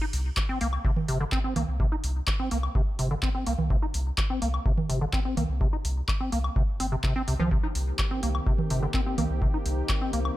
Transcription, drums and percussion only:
0.13 open hi-hat loud
0.37 kick loud
0.37 clap loud
0.37 high woodblock medium
0.61 open hi-hat medium
0.73 high woodblock medium
0.85 kick loud
0.97 low conga medium
1.08 open hi-hat loud
1.32 kick loud
1.32 clap loud
1.56 open hi-hat medium
1.56 low conga medium
1.80 kick loud
2.04 open hi-hat loud
2.27 kick loud
2.27 clap loud
2.27 high woodblock medium
2.51 open hi-hat medium
2.63 high woodblock medium
2.75 kick loud
2.99 open hi-hat loud
3.23 kick loud
3.23 clap loud
3.46 open hi-hat medium
3.58 low conga medium
3.70 kick loud
3.94 open hi-hat loud
4.18 kick loud
4.18 clap loud
4.18 high woodblock medium
4.42 open hi-hat medium
4.54 high woodblock medium
4.66 kick loud
4.78 low conga medium
4.90 open hi-hat loud
5.13 kick loud
5.13 clap loud
5.37 open hi-hat medium
5.37 low conga medium
5.61 kick loud
5.85 open hi-hat loud
6.08 kick loud
6.08 clap loud
6.08 high woodblock medium
6.32 open hi-hat medium
6.44 high woodblock medium
6.56 kick loud
6.80 open hi-hat loud
7.04 kick loud
7.04 clap loud
7.28 open hi-hat medium
7.40 low conga loud
7.51 kick loud
7.75 open hi-hat loud
7.99 kick loud
7.99 clap loud
7.99 high woodblock medium
8.23 open hi-hat medium
8.35 high woodblock medium
8.47 kick loud
8.59 low conga medium
8.70 open hi-hat loud
8.94 kick loud
8.94 clap loud
9.18 open hi-hat medium
9.18 low conga medium
9.42 kick loud
9.66 open hi-hat loud
9.89 kick loud
9.89 clap loud
9.89 high woodblock medium
10.13 open hi-hat medium
10.25 high woodblock medium

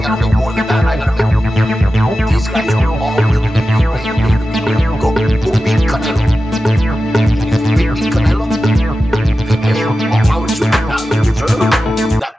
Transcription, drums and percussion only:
0.20 kick medium
0.32 kick loud
0.70 cross-stick medium
0.82 kick loud
1.06 kick medium
1.20 cross-stick medium
1.31 kick loud
1.81 kick loud
2.19 kick medium
2.30 kick loud
2.68 cross-stick medium
2.80 kick loud
3.18 cross-stick medium
3.30 kick loud
3.79 kick loud
4.17 kick medium
4.29 kick loud
4.67 cross-stick medium
4.78 kick loud
5.03 kick medium
5.16 cross-stick medium
5.28 kick loud
5.78 kick loud
6.15 kick medium
6.27 kick loud
6.65 cross-stick medium
6.77 kick loud
7.15 cross-stick medium
7.26 kick loud
7.76 kick loud
8.14 kick medium
8.26 kick loud
8.63 cross-stick medium
8.75 kick loud
9.00 kick medium
9.13 cross-stick medium
9.25 kick loud
10.24 kick loud
10.24 shaker soft
10.48 open hi-hat loud
10.48 shaker medium
10.62 cross-stick medium
10.62 shaker soft
10.73 kick loud
10.73 clap loud
10.73 shaker medium
10.98 open hi-hat loud
10.98 shaker medium
11.11 cross-stick medium
11.11 shaker soft
11.23 kick loud
11.23 shaker soft
11.48 open hi-hat loud
11.48 shaker medium
11.61 shaker soft
11.72 kick loud
11.72 clap loud
11.72 shaker soft
11.97 open hi-hat loud
11.97 shaker medium
12.10 kick medium
12.10 shaker soft

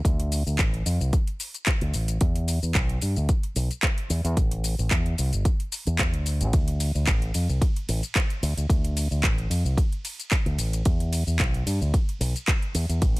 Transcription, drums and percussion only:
0.05 kick loud
0.05 closed hi-hat medium
0.05 shaker soft
0.20 closed hi-hat soft
0.32 open hi-hat loud
0.32 shaker medium
0.47 shaker soft
0.59 kick loud
0.59 clap loud
0.59 closed hi-hat medium
0.59 shaker soft
0.74 closed hi-hat soft
0.86 open hi-hat loud
0.86 shaker medium
1.01 shaker soft
1.13 kick loud
1.13 closed hi-hat medium
1.13 shaker soft
1.27 closed hi-hat soft
1.40 open hi-hat loud
1.40 shaker medium
1.54 closed hi-hat soft
1.54 shaker soft
1.66 kick loud
1.66 clap loud
1.66 closed hi-hat medium
1.66 shaker soft
1.81 closed hi-hat soft
1.94 open hi-hat medium
1.94 shaker medium
2.08 closed hi-hat medium
2.08 shaker soft
2.21 kick loud
2.21 closed hi-hat medium
2.21 shaker soft
2.36 closed hi-hat medium
2.48 open hi-hat loud
2.48 shaker medium
2.63 shaker soft
2.75 kick loud
2.75 clap loud
2.75 closed hi-hat medium
2.75 shaker soft
2.89 closed hi-hat soft
3.02 open hi-hat medium
3.02 shaker medium
3.16 shaker soft
3.29 kick loud
3.29 closed hi-hat medium
3.29 shaker soft
3.43 closed hi-hat soft
3.56 open hi-hat loud
3.56 shaker medium
3.71 closed hi-hat soft
3.71 shaker soft
3.83 kick loud
3.83 clap loud
3.83 closed hi-hat medium
3.83 shaker soft
3.98 closed hi-hat soft
4.10 open hi-hat medium
4.10 shaker medium
4.25 closed hi-hat medium
4.25 shaker soft
4.37 kick loud
4.37 closed hi-hat medium
4.37 shaker soft
4.51 closed hi-hat medium
4.64 open hi-hat loud
4.64 shaker medium
4.79 shaker soft
4.91 kick loud
4.91 clap loud
4.91 closed hi-hat medium
4.91 shaker soft
5.06 closed hi-hat soft
5.18 open hi-hat medium
5.18 shaker medium
5.33 closed hi-hat soft
5.33 shaker soft
5.45 kick loud
5.45 closed hi-hat medium
5.45 shaker soft
5.60 closed hi-hat soft
5.72 open hi-hat loud
5.72 shaker medium
5.87 closed hi-hat soft
5.87 shaker soft
5.99 kick loud
5.99 clap loud
5.99 closed hi-hat medium
5.99 shaker soft
6.14 closed hi-hat soft
6.26 open hi-hat medium
6.26 shaker medium
6.41 closed hi-hat medium
6.41 shaker soft
6.53 kick loud
6.53 closed hi-hat medium
6.53 ride medium
6.53 shaker soft
6.68 closed hi-hat medium
6.80 open hi-hat loud
6.80 ride medium
6.80 shaker medium
6.95 shaker soft
7.07 kick loud
7.07 clap loud
7.07 closed hi-hat medium
7.07 ride medium
7.07 shaker soft
7.22 closed hi-hat soft
7.34 open hi-hat loud
7.34 ride medium
7.34 shaker medium
7.49 shaker soft
7.62 kick loud
7.62 closed hi-hat medium
7.62 ride medium
7.62 shaker soft
7.76 closed hi-hat soft
7.89 open hi-hat loud
7.89 ride medium
7.89 shaker medium
8.03 closed hi-hat soft
8.03 shaker soft
8.15 kick loud
8.15 clap loud
8.15 closed hi-hat medium
8.15 ride medium
8.15 shaker soft
8.30 closed hi-hat soft
8.43 open hi-hat medium
8.43 ride medium
8.43 shaker medium
8.58 closed hi-hat medium
8.58 shaker soft
8.70 kick loud
8.70 closed hi-hat medium
8.70 ride medium
8.70 shaker soft
8.85 closed hi-hat medium
8.97 open hi-hat loud
8.97 ride medium
8.97 shaker medium
9.11 shaker soft
9.24 kick loud
9.24 clap loud
9.24 closed hi-hat medium
9.24 ride medium
9.24 shaker soft
9.38 closed hi-hat soft
9.51 open hi-hat loud
9.51 ride medium
9.51 shaker medium
9.66 shaker soft
9.78 kick loud
9.78 closed hi-hat medium
9.78 ride medium
9.78 shaker soft
9.92 closed hi-hat soft
10.05 open hi-hat loud
10.05 ride medium
10.05 shaker medium
10.19 closed hi-hat soft
10.19 shaker soft
10.31 kick loud
10.31 clap loud
10.31 closed hi-hat medium
10.31 ride medium
10.31 shaker soft
10.46 closed hi-hat soft
10.59 open hi-hat loud
10.59 ride medium
10.59 shaker medium
10.73 closed hi-hat medium
10.73 shaker soft
10.85 kick loud
10.85 closed hi-hat medium
10.85 ride medium
10.85 shaker soft
11.00 closed hi-hat soft
11.13 open hi-hat loud
11.13 ride medium
11.13 shaker medium
11.27 shaker soft
11.39 kick loud
11.39 clap loud
11.39 closed hi-hat medium
11.39 ride medium
11.39 shaker soft
11.54 closed hi-hat soft
11.67 open hi-hat loud
11.67 ride medium
11.67 shaker medium
11.82 shaker soft
11.94 kick loud
11.94 closed hi-hat medium
11.94 ride medium
11.94 shaker soft
12.09 closed hi-hat soft
12.21 open hi-hat loud
12.21 ride medium
12.21 shaker medium
12.36 closed hi-hat soft
12.36 shaker soft
12.48 kick loud
12.48 clap loud
12.48 closed hi-hat medium
12.48 ride medium
12.48 shaker soft
12.62 closed hi-hat soft
12.75 open hi-hat loud
12.75 ride medium
12.75 shaker medium
12.90 closed hi-hat medium
12.90 shaker soft
13.02 kick loud
13.02 closed hi-hat medium
13.02 ride medium
13.02 shaker soft
13.16 closed hi-hat soft

